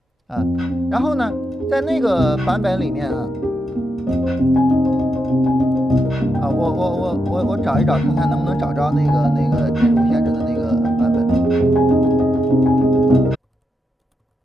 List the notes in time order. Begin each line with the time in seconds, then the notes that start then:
0.36 F2
0.69 C4
0.99 D#4
1.30 C5
1.60 G#4
1.89 C4
2.17 C2
2.48 A#3
2.79 D#4
3.10 A#4
3.42 G4
3.75 A#3
4.07 F2 D#5
4.23 C5
4.39 C3 C4
4.56 G#5
4.71 D#4 D#5
4.85 C5
4.99 D#5
5.15 C5
5.30 C3
5.46 G#5
5.60 C4 D#5
5.75 C5
5.90 C2 D#5
6.05 A#4
6.20 G2 A#3
6.34 G5
6.50 D#4 D#5
6.65 A#4
6.81 D#5
6.97 A#4
7.12 G2
7.26 G5
7.42 A#3 D#5
7.58 A#4
7.74 D2 F5
7.87 A#4
8.03 D3 A#3
8.17 G#5
8.31 F5
8.47 A#4
8.62 F5
8.78 A#4
8.91 D3
9.08 G#5
9.24 A#3 F5
9.38 A#4
9.52 D#2 D#5
9.67 A#4
9.81 A#2 A#3
9.97 G5
10.10 D#4 D#5
10.26 A#4
10.40 D#5
10.56 A#4
10.70 A#2
10.85 G5
11.00 A#3 D#5
11.14 A#4
11.29 F2 D#5
11.44 G#4
11.60 C3 G#3
11.76 G#5
11.91 D#4 D#5
12.04 G#4
12.20 D#5
12.35 G#4
12.50 C3 D#4
12.66 G#5
12.81 G#3 D#5
12.95 G#4
13.09 C2 D#5
13.25 A#4